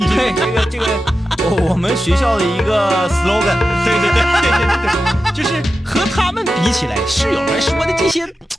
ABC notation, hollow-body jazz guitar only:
X:1
M:4/4
L:1/8
Q:"Swing" 1/4=118
K:F#m
V:1 name="Hollow-body jazz guitar"
z [FAc] z [FAc] z [FAc] z [FAc] | z [^EGc] z [EGc] z [EGc] z [EGc] | z [^EGc] z [EGc] z [EGc] z [EGc] | z [FAc] z [FAc] z [EAc] z [EAc] |]